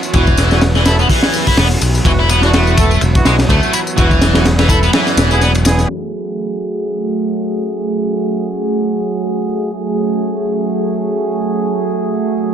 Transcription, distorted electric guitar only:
0, 0, Header, 1, 2, 480
1, 0, Start_track
1, 0, Key_signature, 3, "minor"
1, 0, Tempo, 480000
1, 135, Time_signature, 4, 2, 24, 8
1, 12538, End_track
2, 0, Start_track
2, 0, Title_t, "Distorted electric guitar"
2, 0, Program_c, 0, 30
2, 142, Note_on_c, 0, 52, 80
2, 608, Note_off_c, 0, 52, 0
2, 755, Note_on_c, 0, 52, 76
2, 852, Note_off_c, 0, 52, 0
2, 860, Note_on_c, 0, 64, 97
2, 947, Note_off_c, 0, 64, 0
2, 994, Note_on_c, 0, 59, 102
2, 1062, Note_off_c, 0, 59, 0
2, 1100, Note_on_c, 0, 52, 81
2, 1458, Note_off_c, 0, 52, 0
2, 1474, Note_on_c, 0, 64, 78
2, 1572, Note_off_c, 0, 64, 0
2, 1583, Note_on_c, 0, 59, 84
2, 1668, Note_off_c, 0, 59, 0
2, 2059, Note_on_c, 0, 52, 97
2, 2110, Note_off_c, 0, 52, 0
2, 2194, Note_on_c, 0, 64, 76
2, 2287, Note_off_c, 0, 64, 0
2, 2300, Note_on_c, 0, 59, 95
2, 2426, Note_off_c, 0, 59, 0
2, 2435, Note_on_c, 0, 62, 73
2, 2502, Note_off_c, 0, 62, 0
2, 2539, Note_on_c, 0, 57, 77
2, 3006, Note_off_c, 0, 57, 0
2, 3258, Note_on_c, 0, 56, 75
2, 3346, Note_off_c, 0, 56, 0
2, 3498, Note_on_c, 0, 57, 87
2, 3726, Note_off_c, 0, 57, 0
2, 3737, Note_on_c, 0, 64, 103
2, 3790, Note_off_c, 0, 64, 0
2, 3975, Note_on_c, 0, 52, 79
2, 4445, Note_off_c, 0, 52, 0
2, 4593, Note_on_c, 0, 52, 78
2, 4692, Note_off_c, 0, 52, 0
2, 4695, Note_on_c, 0, 64, 97
2, 4784, Note_off_c, 0, 64, 0
2, 4831, Note_on_c, 0, 59, 104
2, 4900, Note_off_c, 0, 59, 0
2, 4934, Note_on_c, 0, 52, 81
2, 5296, Note_off_c, 0, 52, 0
2, 5310, Note_on_c, 0, 64, 77
2, 5410, Note_off_c, 0, 64, 0
2, 5417, Note_on_c, 0, 59, 88
2, 5505, Note_off_c, 0, 59, 0
2, 12538, End_track
0, 0, End_of_file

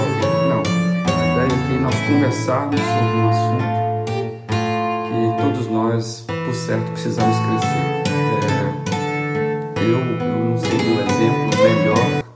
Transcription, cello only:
0, 0, Header, 1, 2, 480
1, 0, Start_track
1, 0, Key_signature, -1, "minor"
1, 0, Tempo, 846262
1, 1555, Time_signature, 4, 2, 24, 8
1, 1556, Tempo, 884956
1, 3479, Key_signature, 2, "major"
1, 4436, Tempo, 862069
1, 6751, End_track
2, 0, Start_track
2, 0, Title_t, "Cello"
2, 0, Program_c, 0, 42
2, 0, Note_on_c, 0, 49, 70
2, 106, Note_off_c, 0, 49, 0
2, 126, Note_on_c, 0, 52, 81
2, 345, Note_off_c, 0, 52, 0
2, 363, Note_on_c, 0, 53, 78
2, 583, Note_off_c, 0, 53, 0
2, 599, Note_on_c, 0, 52, 83
2, 820, Note_off_c, 0, 52, 0
2, 831, Note_on_c, 0, 49, 65
2, 1054, Note_off_c, 0, 49, 0
2, 1084, Note_on_c, 0, 45, 66
2, 1416, Note_off_c, 0, 45, 0
2, 1562, Note_on_c, 0, 45, 71
2, 2246, Note_off_c, 0, 45, 0
2, 2272, Note_on_c, 0, 46, 60
2, 2378, Note_off_c, 0, 46, 0
2, 2517, Note_on_c, 0, 45, 60
2, 3225, Note_off_c, 0, 45, 0
2, 3974, Note_on_c, 0, 45, 68
2, 4189, Note_off_c, 0, 45, 0
2, 4204, Note_on_c, 0, 49, 73
2, 4421, Note_off_c, 0, 49, 0
2, 4443, Note_on_c, 0, 50, 74
2, 4628, Note_off_c, 0, 50, 0
2, 4635, Note_on_c, 0, 50, 52
2, 4672, Note_off_c, 0, 50, 0
2, 4681, Note_on_c, 0, 49, 72
2, 4771, Note_off_c, 0, 49, 0
2, 4885, Note_on_c, 0, 50, 53
2, 4918, Note_off_c, 0, 50, 0
2, 4923, Note_on_c, 0, 50, 68
2, 5256, Note_off_c, 0, 50, 0
2, 5885, Note_on_c, 0, 47, 70
2, 5915, Note_off_c, 0, 47, 0
2, 5921, Note_on_c, 0, 49, 63
2, 5953, Note_off_c, 0, 49, 0
2, 5960, Note_on_c, 0, 47, 69
2, 6109, Note_off_c, 0, 47, 0
2, 6134, Note_on_c, 0, 50, 78
2, 6349, Note_off_c, 0, 50, 0
2, 6372, Note_on_c, 0, 52, 91
2, 6588, Note_off_c, 0, 52, 0
2, 6620, Note_on_c, 0, 50, 73
2, 6751, Note_off_c, 0, 50, 0
2, 6751, End_track
0, 0, End_of_file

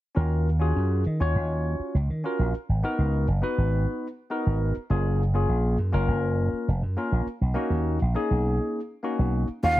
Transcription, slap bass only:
0, 0, Header, 1, 3, 480
1, 0, Start_track
1, 0, Key_signature, -6, "minor"
1, 0, Tempo, 591716
1, 131, Time_signature, 4, 2, 24, 8
1, 7947, End_track
2, 0, Start_track
2, 0, Title_t, "Slap bass"
2, 0, Program_c, 0, 36
2, 133, Note_on_c, 0, 39, 82
2, 579, Note_off_c, 0, 39, 0
2, 617, Note_on_c, 0, 42, 75
2, 836, Note_off_c, 0, 42, 0
2, 861, Note_on_c, 0, 51, 71
2, 970, Note_off_c, 0, 51, 0
2, 976, Note_on_c, 0, 39, 67
2, 1083, Note_off_c, 0, 39, 0
2, 1096, Note_on_c, 0, 39, 74
2, 1429, Note_off_c, 0, 39, 0
2, 1577, Note_on_c, 0, 37, 71
2, 1688, Note_off_c, 0, 37, 0
2, 1703, Note_on_c, 0, 51, 61
2, 1807, Note_off_c, 0, 51, 0
2, 1939, Note_on_c, 0, 34, 75
2, 2044, Note_off_c, 0, 34, 0
2, 2181, Note_on_c, 0, 32, 64
2, 2286, Note_off_c, 0, 32, 0
2, 2420, Note_on_c, 0, 37, 71
2, 2639, Note_off_c, 0, 37, 0
2, 2658, Note_on_c, 0, 30, 67
2, 2764, Note_off_c, 0, 30, 0
2, 2902, Note_on_c, 0, 32, 73
2, 3120, Note_off_c, 0, 32, 0
2, 3620, Note_on_c, 0, 32, 72
2, 3839, Note_off_c, 0, 32, 0
2, 3973, Note_on_c, 0, 30, 86
2, 4419, Note_off_c, 0, 30, 0
2, 4452, Note_on_c, 0, 34, 74
2, 4673, Note_off_c, 0, 34, 0
2, 4691, Note_on_c, 0, 42, 71
2, 4805, Note_off_c, 0, 42, 0
2, 4814, Note_on_c, 0, 30, 71
2, 4922, Note_off_c, 0, 30, 0
2, 4930, Note_on_c, 0, 30, 79
2, 5266, Note_off_c, 0, 30, 0
2, 5418, Note_on_c, 0, 29, 76
2, 5528, Note_off_c, 0, 29, 0
2, 5534, Note_on_c, 0, 42, 67
2, 5641, Note_off_c, 0, 42, 0
2, 5775, Note_on_c, 0, 34, 73
2, 5882, Note_off_c, 0, 34, 0
2, 6012, Note_on_c, 0, 35, 71
2, 6120, Note_off_c, 0, 35, 0
2, 6245, Note_on_c, 0, 39, 70
2, 6471, Note_off_c, 0, 39, 0
2, 6502, Note_on_c, 0, 34, 66
2, 6605, Note_off_c, 0, 34, 0
2, 6738, Note_on_c, 0, 35, 80
2, 6957, Note_off_c, 0, 35, 0
2, 7454, Note_on_c, 0, 35, 77
2, 7674, Note_off_c, 0, 35, 0
2, 7812, Note_on_c, 0, 39, 81
2, 7922, Note_off_c, 0, 39, 0
2, 7947, End_track
3, 0, Start_track
3, 0, Title_t, "Muted slap bass strokes"
3, 1453, Note_on_c, 9, 29, 30
3, 1534, Note_off_c, 9, 29, 0
3, 2061, Note_on_c, 9, 29, 30
3, 2142, Note_off_c, 9, 29, 0
3, 5294, Note_on_c, 9, 29, 29
3, 5375, Note_off_c, 9, 29, 0
3, 5889, Note_on_c, 9, 29, 33
3, 5970, Note_off_c, 9, 29, 0
3, 7947, End_track
0, 0, End_of_file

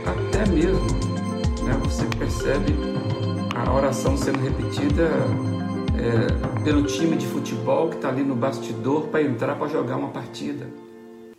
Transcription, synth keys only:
0, 0, Header, 1, 2, 480
1, 0, Start_track
1, 0, Key_signature, -2, "minor"
1, 0, Tempo, 555556
1, 393, Time_signature, 4, 2, 24, 8
1, 9793, End_track
2, 0, Start_track
2, 0, Title_t, "Synth keys"
2, 0, Program_c, 0, 88
2, 0, Control_c, 0, 64, 127
2, 0, Note_on_c, 0, 58, 82
2, 0, Note_on_c, 0, 65, 79
2, 0, Note_on_c, 0, 69, 88
2, 359, Note_off_c, 0, 58, 0
2, 368, Note_off_c, 0, 65, 0
2, 376, Note_off_c, 0, 69, 0
2, 378, Note_on_c, 0, 58, 87
2, 395, Note_on_c, 0, 65, 78
2, 414, Note_on_c, 0, 69, 91
2, 1079, Note_off_c, 0, 58, 0
2, 1087, Note_off_c, 0, 65, 0
2, 1097, Note_off_c, 0, 69, 0
2, 1100, Note_on_c, 0, 58, 82
2, 1116, Note_on_c, 0, 65, 79
2, 1135, Note_on_c, 0, 69, 89
2, 1689, Note_off_c, 0, 58, 0
2, 1697, Note_off_c, 0, 65, 0
2, 1703, Note_on_c, 0, 58, 85
2, 1706, Note_off_c, 0, 69, 0
2, 1721, Note_on_c, 0, 65, 73
2, 1736, Note_on_c, 0, 69, 91
2, 2278, Note_off_c, 0, 58, 0
2, 2286, Note_off_c, 0, 65, 0
2, 2294, Note_off_c, 0, 69, 0
2, 2303, Note_on_c, 0, 60, 90
2, 2321, Note_on_c, 0, 63, 79
2, 2325, Control_c, 0, 64, 0
2, 2339, Note_on_c, 0, 67, 95
2, 2460, Control_c, 0, 64, 127
2, 3001, Note_off_c, 0, 60, 0
2, 3010, Note_off_c, 0, 63, 0
2, 3019, Note_off_c, 0, 67, 0
2, 3019, Note_on_c, 0, 60, 80
2, 3037, Note_on_c, 0, 63, 78
2, 3057, Note_on_c, 0, 67, 92
2, 3608, Note_off_c, 0, 60, 0
2, 3617, Note_off_c, 0, 63, 0
2, 3625, Note_on_c, 0, 60, 84
2, 3627, Note_off_c, 0, 67, 0
2, 3643, Note_on_c, 0, 63, 75
2, 3662, Note_on_c, 0, 67, 91
2, 4198, Note_off_c, 0, 60, 0
2, 4208, Note_off_c, 0, 63, 0
2, 4217, Note_off_c, 0, 67, 0
2, 4218, Note_on_c, 0, 60, 80
2, 4235, Note_on_c, 0, 63, 73
2, 4251, Note_on_c, 0, 67, 88
2, 4918, Note_off_c, 0, 60, 0
2, 4927, Note_off_c, 0, 63, 0
2, 4935, Note_off_c, 0, 67, 0
2, 4941, Note_on_c, 0, 60, 73
2, 4959, Note_on_c, 0, 63, 74
2, 4977, Note_on_c, 0, 67, 86
2, 5530, Note_off_c, 0, 60, 0
2, 5538, Note_off_c, 0, 63, 0
2, 5547, Note_off_c, 0, 67, 0
2, 5550, Note_on_c, 0, 60, 68
2, 5560, Note_on_c, 0, 63, 68
2, 5566, Note_on_c, 0, 72, 77
2, 5751, Note_off_c, 0, 60, 0
2, 5756, Note_off_c, 0, 63, 0
2, 5759, Note_off_c, 0, 72, 0
2, 6129, Note_on_c, 0, 58, 72
2, 6154, Note_on_c, 0, 65, 69
2, 6164, Control_c, 0, 64, 0
2, 6181, Note_on_c, 0, 69, 82
2, 6297, Control_c, 0, 64, 127
2, 8934, Note_off_c, 0, 58, 0
2, 8959, Note_off_c, 0, 65, 0
2, 8986, Note_off_c, 0, 69, 0
2, 9793, End_track
0, 0, End_of_file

